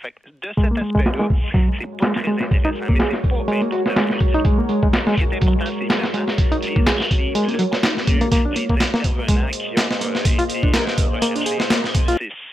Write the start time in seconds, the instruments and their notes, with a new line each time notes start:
0.57 ambient pad G#3 F#4 A#4 C#5, reed electric piano G#3, kick, closed hi-hat
0.71 reed electric piano A#3
0.81 reed electric piano G#3, closed hi-hat
0.95 reed electric piano G#3, kick
1.06 snare, closed hi-hat
1.19 reed electric piano G#3, snare
1.30 kick, closed hi-hat
1.54 reed electric piano F#3, kick, closed hi-hat
1.78 closed hi-hat
2.02 reed electric piano G#3, snare, closed hi-hat
2.16 snare
2.27 reed electric piano G#3, closed hi-hat
2.40 snare
2.51 kick, closed hi-hat
2.65 reed electric piano D#4, closed hi-hat
2.76 closed hi-hat
2.89 reed electric piano A#3, kick
2.99 reed electric piano G#4, snare, closed hi-hat
3.13 snare
3.24 kick, closed hi-hat
3.48 reed electric piano G#3, closed hi-hat
3.61 reed electric piano A#3, closed hi-hat
3.72 reed electric piano F#4, closed hi-hat
3.86 snare
3.96 reed electric piano G#3, snare, closed hi-hat
4.10 snare
4.20 kick, closed hi-hat
4.34 reed electric piano D#4, closed hi-hat
4.45 reed electric piano G#3, kick, closed hi-hat
4.59 reed electric piano A#3
4.69 reed electric piano G#3, closed hi-hat
4.83 reed electric piano G#3, kick
4.93 snare, closed hi-hat
5.07 reed electric piano G#3, snare
5.17 kick, closed hi-hat
5.41 reed electric piano F#3, kick, closed hi-hat
5.66 closed hi-hat
5.90 reed electric piano G#3, snare, closed hi-hat
6.04 snare
6.14 reed electric piano G#3, closed hi-hat
6.28 snare
6.38 kick, closed hi-hat
6.52 reed electric piano D#4, closed hi-hat
6.62 closed hi-hat
6.76 reed electric piano A#3, kick
6.87 reed electric piano G#4, snare, closed hi-hat
7.00 snare
7.11 kick, closed hi-hat
7.35 reed electric piano G#3, closed hi-hat
7.48 reed electric piano A#3, closed hi-hat
7.59 reed electric piano F#3, closed hi-hat
7.73 snare
7.83 reed electric piano D#4, snare, closed hi-hat
7.97 snare
8.07 reed electric piano A#3, ambient pad A#3 G#4 C5 D#5, kick, closed hi-hat
8.21 reed electric piano A#3, closed hi-hat
8.32 reed electric piano A#3, kick, closed hi-hat
8.45 reed electric piano D4
8.56 reed electric piano A#3, closed hi-hat
8.69 reed electric piano A#3, kick
8.80 snare, closed hi-hat
8.94 reed electric piano A#3, snare
9.04 kick, closed hi-hat
9.28 reed electric piano G#3, kick, closed hi-hat
9.53 closed hi-hat
9.77 reed electric piano A#3, snare, closed hi-hat
9.91 snare
10.01 reed electric piano A#3, closed hi-hat
10.15 snare
10.25 kick, closed hi-hat
10.39 reed electric piano F4, closed hi-hat
10.50 closed hi-hat
10.63 reed electric piano D4, kick
10.74 reed electric piano A#4, snare, closed hi-hat
10.87 snare
10.98 kick, closed hi-hat
11.22 reed electric piano A#3, closed hi-hat
11.36 reed electric piano D4, closed hi-hat
11.46 reed electric piano G#4, closed hi-hat
11.60 snare
11.70 reed electric piano A#3, snare, closed hi-hat
11.84 snare
11.95 kick, closed hi-hat
12.08 reed electric piano F4, closed hi-hat